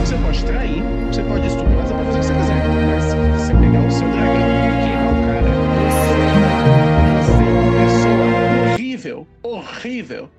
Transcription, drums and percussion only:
1.35 taiko low medium
1.66 taiko loud
3.22 taiko low medium
3.54 taiko loud
5.10 taiko low medium
5.41 taiko loud
6.34 taiko high medium
6.66 taiko mid loud
6.97 taiko low loud
7.29 taiko loud

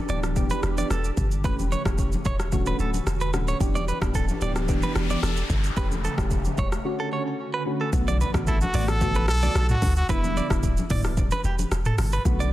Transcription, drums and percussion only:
0.09 low conga medium
0.09 shaker medium
0.23 cross-stick medium
0.23 shaker medium
0.36 kick medium
0.36 low conga medium
0.36 shaker medium
0.50 high conga medium
0.50 shaker medium
0.63 cross-stick medium
0.63 shaker soft
0.78 high conga medium
0.78 shaker medium
0.90 cross-stick medium
0.90 shaker medium
1.04 shaker soft
1.17 kick medium
1.17 high conga medium
1.17 low conga medium
1.17 shaker medium
1.31 shaker soft
1.44 kick loud
1.44 shaker medium
1.59 high conga medium
1.59 shaker medium
1.72 high conga medium
1.72 shaker medium
1.85 kick medium
1.85 cross-stick loud
1.85 shaker medium
1.98 kick medium
1.98 shaker medium
2.12 high conga medium
2.12 shaker soft
2.25 kick loud
2.25 low conga medium
2.25 shaker medium
2.40 cross-stick medium
2.40 shaker soft
2.52 kick medium
2.52 low conga medium
2.52 shaker medium
2.66 high conga medium
2.66 shaker medium
2.79 shaker medium
2.94 high conga medium
2.94 shaker medium
3.07 cross-stick medium
3.07 shaker medium
3.21 shaker medium
3.34 cross-stick loud
3.34 high conga medium
3.34 low conga medium
3.34 shaker medium
3.48 shaker soft
3.61 kick loud
3.61 shaker medium
3.75 high conga medium
3.75 shaker medium
3.88 high conga medium
3.88 shaker medium
4.02 kick medium
4.02 cross-stick loud
4.02 shaker medium
4.14 kick medium
4.14 shaker medium
4.28 high conga medium
4.28 shaker medium
4.41 low conga medium
4.41 shaker medium
4.56 cross-stick medium
4.56 shaker soft
4.68 kick medium
4.68 low conga medium
4.68 shaker medium
4.82 high conga medium
4.82 shaker medium
4.96 cross-stick loud
4.96 shaker medium
5.10 high conga medium
5.10 shaker medium
5.23 cross-stick medium
5.23 shaker medium
5.37 shaker medium
5.50 kick medium
5.50 high conga medium
5.50 low conga medium
5.50 shaker medium
5.64 shaker medium
5.77 kick loud
5.77 shaker medium
5.92 high conga medium
5.92 shaker medium
6.04 high conga medium
6.04 shaker medium
6.18 kick medium
6.18 cross-stick loud
6.18 shaker medium
6.31 kick medium
6.31 shaker medium
6.45 high conga medium
6.45 shaker soft
6.58 kick loud
6.58 low conga medium
6.58 shaker medium
6.72 cross-stick medium
6.72 shaker medium
7.93 kick loud
7.93 shaker medium
8.08 high conga medium
8.08 shaker medium
8.21 high conga medium
8.21 shaker medium
8.34 kick loud
8.34 cross-stick loud
8.34 shaker medium
8.47 kick medium
8.47 shaker medium
8.61 high conga medium
8.61 shaker medium
8.74 mid tom loud
8.74 open hi-hat medium
8.74 shaker medium
8.88 cross-stick medium
8.88 shaker medium
9.01 kick medium
9.01 low conga medium
9.01 shaker medium
9.15 high conga medium
9.15 shaker medium
9.28 cross-stick loud
9.28 shaker medium
9.43 high conga medium
9.43 shaker medium
9.55 cross-stick loud
9.55 shaker medium
9.69 mid tom loud
9.69 shaker medium
9.82 kick medium
9.82 open hi-hat medium
9.82 high conga medium
9.82 low conga medium
9.82 shaker medium
9.96 shaker medium
10.09 kick loud
10.09 shaker medium
10.24 high conga medium
10.24 shaker medium
10.37 high conga medium
10.37 shaker medium
10.50 kick loud
10.50 cross-stick loud
10.50 shaker medium
10.63 kick medium
10.63 shaker medium
10.77 high conga medium
10.77 shaker medium
10.90 kick loud
10.90 mid tom loud
10.90 open hi-hat medium
10.90 shaker medium
11.04 cross-stick medium
11.04 shaker medium
11.17 kick medium
11.17 low conga medium
11.17 shaker medium
11.31 high conga medium
11.31 shaker medium
11.44 shaker medium
11.59 high conga medium
11.59 shaker medium
11.72 cross-stick loud
11.72 shaker medium
11.85 mid tom loud
11.85 shaker medium
11.98 cross-stick loud
11.98 open hi-hat medium
11.98 high conga medium
11.98 low conga medium
11.98 shaker medium
12.12 shaker medium
12.25 kick loud
12.25 shaker medium
12.40 high conga medium
12.40 shaker medium

